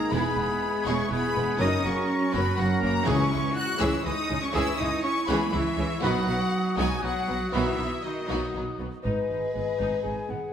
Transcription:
Already playing: G#3 A#3 D#4 G#4 A#4 A#5 G#6
0.12 E1 G#3 B3 E4 G#4 B4 B5 G#6
0.37 E1 G#3 B3 E4
0.86 E1 G#3 B3 C#4 E4 G#4 C#5 C#6
1.10 E1 G#3 B3 E4 G#4 B4 B5 G#6
1.35 E1 G#3 B3
1.60 F#1 F#3 C#4 D#4 F#4 A#4 D#5 D#6 A#6
1.84 F#1 F#3 A#3 C#4 F#4 C#5 C#6
2.33 F#1 F#3 B3 C#4 A#4 B4 B5
2.57 F#1 F#3 A#3 C#4 F#4 A#4 F#5 A#6
2.81 F#1 F#3 A#3 C#4 A#4 A#5
3.06 C#2 C#3 E3 G#3 C#4 E4 G#4 C#5 C#6
3.31 C#2 E3 G#3 E4
3.54 F#4 F#5 F#6
3.79 C#2 E3 G#3 C#4 E4 G#4 E5 E6
4.05 C#2 E3 G#3 D#4 E4 D#5 D#6
4.29 C#2 E3 G#3 C#4
4.41 C#4 C#5 C#6
4.53 C#2 E3 G#3 C#4 E4 G#4 E5 C#6 E6
4.78 C#2 E3 G#3 D#4 E4 D#5 D#6
5.03 C#4 E4 C#5 C#6
5.27 C#2 E3 G#3 B3 C#4 G#4 B4 B5
5.53 C#2 E3 G#3 E4 E5 C#6
5.77 C#2 E3 G#3 C#4
6.02 B1 D#3 F#3 B3 D#4 F#4 B4 F#5 D#6
6.28 B1 F#3 B3 D#4
6.78 B1 F#3 G#3 B3 D#4 F#4 G#4 G#5
7.03 B1 F#3 B3 D#4 F#4 F#5 D#6
7.28 B1 F#3 B3
7.52 B1 D#3 E3 F#3 B3 D#4 E4 F#4 B4 E5
7.78 B1 F#3 B3 D#4
8.05 D#3 D#4 F#4 D#5 D#6
8.29 B1 F#3 B3 D#4 F#4
8.54 B1 F#3 B3 D#4
8.80 B1 F#3 B3
9.03 G#1 G#2 D#4 G#4 B4 D#5
9.30 G#1 G#2 D#4
9.54 G#1 G#2 B3 B4
9.79 G#1 G#2 D#4
10.04 G#1 G#2 D#4 G#4 G#5
10.29 G#1 G#2 B3 F#5

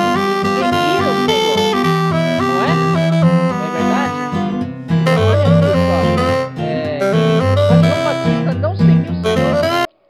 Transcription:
Already playing: D3 F4
0.02 B3 F4
0.14 G3 G4
0.42 G3 B3 F4 G4
0.59 B3 F4
0.71 D3 F4
0.98 G3 B3 F4 G4
1.14 B3 F4
1.27 G3 A4
1.55 G3 B3 F4 A4
1.71 B3 F4 G4
1.83 E3 G4
2.10 B2 E4
2.38 C3 G4
2.65 E3 A#3 C4 E4 G4
2.82 C4 E4
2.93 E3 E4
3.12 E4
3.21 F3 C4
3.49 G3 B3
3.78 G3 B3 F4
3.93 B3 F4
4.05 D3
4.32 G3 B3 F4
4.49 B3 F4
4.61 C3
4.88 E3 A#3 C4 E4
5.06 C4 E4
5.16 G2 A3
5.33 D4
5.45 E3 A#3 C4 D4 E4
5.61 C4 D4 E4
5.73 F2 C4
6.01 D#3 A3 C4 F4
6.17 C4 F4
6.29 C3
6.56 D#3 A3 C4 F4
6.73 C4 F4
6.84 C3
7.01 G3
7.11 E3 A3 A#3 C4 E4
7.29 C4 E4
7.40 G2 C4
7.56 D4
7.68 E3 A#3 C4 E4
7.83 C4 E4
7.95 C3
8.23 E3 A#3 C4 E4
8.40 C4 E4
8.51 G2
8.79 E3 A#3 C4 E4
8.96 C4 E4
9.07 F2
9.25 A3
9.35 D#3 A3 C4 F4
9.52 C4 D4 F4
9.63 C3 F4

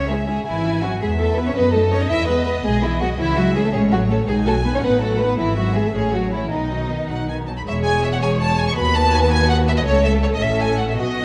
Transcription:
Already playing: C#2 E5
0.09 G#3 C#4 E4 G#4
0.27 G#3 C#4 E4 G#4
0.45 G#1 E3 E4 G#5
0.64 C#4 E4
0.82 F#3 C#4 E4 F#4
1.00 E2 G#3 G#4 E5
1.19 A3 B3 E4 A4
1.37 B3 E4 B4
1.47 C#4 C#5
1.55 F#2 B3 B4 D#5
1.74 A3 D#4 A4
1.92 A3 C#4 D#4 C#5
2.01 D#4 D#5
2.09 E2 E4 E5
2.27 G#3 B3 B4
2.45 G#3 B3 B4
2.63 B1 G#3 G#4
2.82 E3 G#3 B3 E4
3.00 F#3 G#3 B3 F#4
3.18 C#2 E3 C#4 E4 E5
3.36 F#3 G#3 E4 F#4
3.55 E3 G#3 C#4 G#4
3.64 A3 A4
3.73 A1 G#3 A3 C#4 G#4 C#5
3.90 F#3 A3 F#4
4.09 A3 C#4 A4
4.27 B1 D#3 G#3 D#4 G#4 G#5
4.46 F#3 A3 F#4 A4
4.64 D#3 B3 D#4 B4
4.73 C#4 C#5
4.83 A1 D#3 B3 D#4 B4 F#5
5.01 F#3 A3 F#4 A4
5.18 D#3 B3 D#4 B4
5.37 G#1 E3 B3 E4 E5
5.55 F#3 G#3 E4 F#4
5.74 E3 G#3 B3 G#4
5.85 A3 A4
5.93 A1 G#3 A3 C#4 G#4 C#5
6.12 F#3 A3 F#4
6.32 E3 A3 C#4 E4
6.51 B1 D#3 B3 D#4 D#5
6.71 F#3 D#4
6.90 D#3 B3
7.08 B1 F#3 D#4 F#5
7.29 D#3 B3 G#5
7.47 F#3 D#4 A5
7.57 B5
7.67 E1 E2 G#3 G#4 C#5 E5
7.85 G#5
8.04 E5
8.12 F#5
8.22 G#3 G#4 G#5
8.40 A5
8.58 G#5
8.68 C#6
8.76 D#2 B3 F#4 B4 B5
8.95 A5
9.14 G#5
9.23 A5
9.32 G#5
9.50 F#5
9.68 E5
9.77 D#5
9.85 C#2 A3 A4 C#5
10.04 E5
10.23 C#5
10.33 D#5
10.41 A1 A2 C#4 A4 E5
10.60 G#5
10.78 F#5
10.89 E5
10.97 B1 B2 B3 F#4 D#5

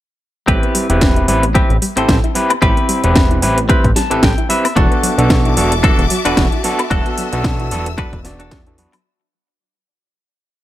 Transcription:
0.47 A1 G3 C4 E4 G4 B4, kick, closed hi-hat
0.63 B3, closed hi-hat
0.75 G3, open hi-hat
0.89 E1 C4 E4 G4 B4, closed hi-hat
1.01 G3, kick, snare, closed hi-hat
1.16 E4, closed hi-hat
1.28 A1 G3 C4 E4 G4 B4, open hi-hat
1.43 B3, closed hi-hat
1.55 G3 C4 E4 G4 B4, kick, closed hi-hat
1.70 A1 B3, closed hi-hat
1.82 G3, open hi-hat
1.96 A1 C4 E4 G4 A4 C5, closed hi-hat
2.09 A1 G3, kick, snare, closed hi-hat
2.24 E4, closed hi-hat
2.35 G3 C4 E4 G4 B4, muted clean electric guitar stroke, open hi-hat
2.50 B3, muted clean electric guitar stroke, closed hi-hat, high woodblock
2.62 A1 G3 C4 E4 G4 B4 B5, kick, closed hi-hat
2.77 B3, closed hi-hat
2.89 G3, open hi-hat
3.04 E1 C4 E4 G4 B4, closed hi-hat
3.15 G3, kick, snare, closed hi-hat
3.31 E4, closed hi-hat
3.42 A1 G3 C4 E4 G4 B4, open hi-hat
3.57 B3, closed hi-hat
3.69 G3 C4 E4 G4 B4, kick, closed hi-hat
3.84 A1 B3, kick, closed hi-hat
3.96 G3 A5, snare, open hi-hat
4.10 A1 C4 E4 G4 A4 B4, closed hi-hat
4.23 A1 G3 G5, kick, snare, closed hi-hat
4.38 E4, closed hi-hat
4.49 G3 C4 E4 G4 B4 E5, muted clean electric guitar stroke, open hi-hat
4.64 B3, muted clean electric guitar stroke, open hi-hat, high woodblock
4.76 E1 F#3 B3 D4 F#4 A4 E5 A5 D6, kick, closed hi-hat
4.91 B3, closed hi-hat
5.03 F#3, open hi-hat
5.18 B1 B3 D4 F#4 A4, closed hi-hat
5.30 F#3, kick, snare, closed hi-hat
5.45 E4, closed hi-hat
5.57 E1 F#3 B3 D4 F#4 A4, open hi-hat
5.72 B3, closed hi-hat
5.83 F#3 B3 D4 F#4 A4, kick, closed hi-hat
5.99 E1 B3, closed hi-hat
6.10 F#3, open hi-hat
6.25 E1 B3 D4 F#4 A4 B4, closed hi-hat
6.37 E1 F#3, kick, snare, closed hi-hat
6.52 E4, closed hi-hat
6.63 F#3 B3 D4 F#4 A4, muted clean electric guitar stroke, open hi-hat
6.79 B3, muted clean electric guitar stroke, closed hi-hat, high woodblock
6.90 E1 F#3 B3 D4 F#4 A4 E6, kick, closed hi-hat
7.06 B3, closed hi-hat
7.18 F#3, open hi-hat
7.32 B1 B3 D4 F#4 A4, closed hi-hat
7.44 F#3, kick, snare, closed hi-hat
7.60 E4, closed hi-hat
7.71 E1 F#3 B3 D4 F#4 A4, open hi-hat
7.86 B3, closed hi-hat
7.98 F#3 B3 D4 F#4 A4 B4, kick, closed hi-hat
8.13 E1 B3, kick, closed hi-hat
8.24 B3 D4 F#4 D5, snare, open hi-hat
8.39 D4 F#4 A4, closed hi-hat
8.51 E2 B3, kick, snare, closed hi-hat
8.66 B3 D4 F#4 A4, closed hi-hat
8.78 F#3 B3 D4 F#4 B4, muted clean electric guitar stroke, open hi-hat
8.92 F#3, muted clean electric guitar stroke, open hi-hat, high woodblock

